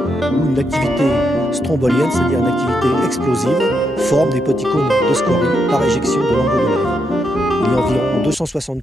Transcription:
X:1
M:4/4
L:1/8
Q:"Swing" 1/4=230
K:Bb
V:1 name="Tenor saxophone"
A, D z3 E D D- | D4 z2 F E | F D F2 A G A F | [K:Fdor] A2 c B c A c2- |
c z2 G A c B d | c =B _B A B D G B | c d (3c B G F B, D G | A G F E D3 z |]
V:2 name="Grand piano"
[F,,,F,,]2 [C,B,DF] z F,,,2 [C,B,DF] z | F,,,2 [C,B,DF] z F,,,2 [C,B,DF] z | [F,,,F,,]2 [C,B,DF] z F,,,2 [C,B,DF] z | [K:Fdor] F,,2 [A,EFG] z C,,2 [A,EFG] z |
[C,,C,]2 [A,EFG] z C,,2 [A,EFG] z | [F,,F,]2 [F,B,DG] z D,,2 [F,B,DG] z | D,,2 [F,B,DG] z D,,2 [F,B,DG] z | F,,2 [A,EFG] z C,,2 [A,EFG] z |]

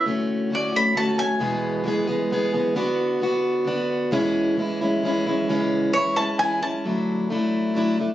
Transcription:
X:1
M:3/4
L:1/8
Q:1/4=132
K:Dlyd
V:1 name="Mandolin"
z2 d b a g- | g2 z4 | z6 | z6 |
z2 c a g a- | a2 z4 |]
V:2 name="Steel-string acoustic guitar"
[D,A,CF]2 [D,A,CF] [A,CF] [D,A,CF] [A,CF] | [E,,B,,E,G,B,G]2 [E,G,B,G] [E,G,B,G] [E,G,B,G] [E,G,B,G] | [D,B,DF]2 [D,B,DF]2 [D,B,DF]2 | [E,,B,,E,G,CE]2 [E,G,CE] [E,G,CE] [E,G,CE] [E,G,CE] |
[C,E,G,CE]2 [E,G,CE] [G,CE] [E,G,CE] [G,CE] | [D,F,A,DE]2 [F,A,DE]2 [F,A,DE] [A,DE] |]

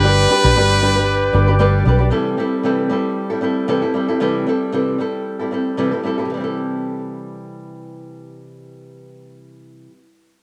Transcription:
X:1
M:4/4
L:1/16
Q:"Swing 16ths" 1/4=115
K:C
V:1 name="Tonewheel organ"
[Bdgd']16 | z16 | z16 | z16 |
z16 |]
V:2 name="Trumpet"
B12 z4 | z16 | z16 | z16 |
z16 |]
V:3 name="Reed electric piano"
[DGB]12- [DGB]2 z2 | z16 | z16 | z16 |
z16 |]
V:4 name="Nylon-string guitar"
[G,DGB]2 [G,DGB] [DGB] [G,DGB]2 [G,DGB] [DGB]3 [G,DGB] [DGB] [G,DGB]2 [G,DGB] [DGB] | [C,E,G,CEA]2 [G,CEA]2 [C,E,G,CEA]2 [G,CEA]3 [G,CEA] [G,CEA]2 [C,E,G,CEA] [G,CEA] [G,CEA] [G,CEA] | [C,E,G,CEA]2 [G,CEA]2 [C,E,G,CEA]2 [G,CEA]3 [G,CEA] [G,CEA]2 [C,E,G,CEA] [G,CEA] [G,CEA] [G,CEA] | [C,E,G,CEA]16- |
[C,E,G,CEA]16 |]
V:5 name="Fingered electric bass" clef=bass
G,,,2 z B,,, G,,,6 G,,,4 B,,,2 | z16 | z16 | z16 |
z16 |]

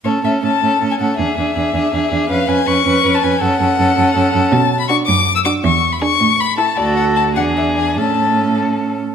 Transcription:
X:1
M:6/8
L:1/16
Q:3/8=107
K:A
V:1 name="Violin"
c2 e2 a4- a g f2 | e12 | ^e2 g2 c'4- c' a g2 | f12 |
a3 b c'2 d'3 e' d'2 | c'3 b c'4 b2 a2 | d2 f2 a2 f2 e2 g2 | a6 z6 |]
V:2 name="Violin"
A2 A2 A2 A2 A2 A2 | G2 G2 G2 G2 G2 G2 | B2 B2 B2 B2 B2 B2 | A2 A2 A2 A2 A2 A2 |
z4 F2 z4 F2 | z4 G2 z4 A2 | A6 G6 | A8- A2 z2 |]
V:3 name="Viola"
C2 C2 C2 C2 C2 C2 | D2 D2 D2 D2 D2 D2 | C2 C2 C2 C2 C2 C2 | C2 C2 C2 C2 C2 C2 |
z4 D2 z4 D2 | z4 D2 z4 E2 | F6 D6 | C8- C2 z2 |]
V:4 name="Cello" clef=bass
A,,2 A,,2 A,,2 A,,2 A,,2 A,,2 | E,,2 E,,2 E,,2 E,,2 E,,2 E,,2 | ^E,,2 E,,2 E,,2 E,,2 E,,2 E,,2 | F,,2 F,,2 F,,2 F,,2 F,,2 F,,2 |
B,,6 F,,6 | E,,6 A,,6 | D,,6 E,,6 | A,,8- A,,2 z2 |]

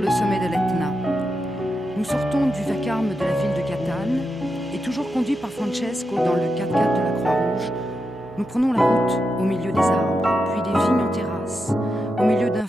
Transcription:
X:1
M:3/4
L:1/8
Q:1/4=58
K:Bmix
V:1 name="Grand piano"
g f d2 =d2 | c4 z [FBdf] | [Gceg] [Adfa]3 [Begb]2 | [cf^ac'] [eac'e'] [dgbd']2 z [FBdf] |]
V:2 name="Grand piano"
B,,, F, C F =D,, [CF] | C,, E, C G B, E, | [B,,,F,B,CD]4 [B,,,F,B,CD]2 | [F,,G,^A,CE]2 [F,,G,A,CE]2 [=A,,G,CE]2 |]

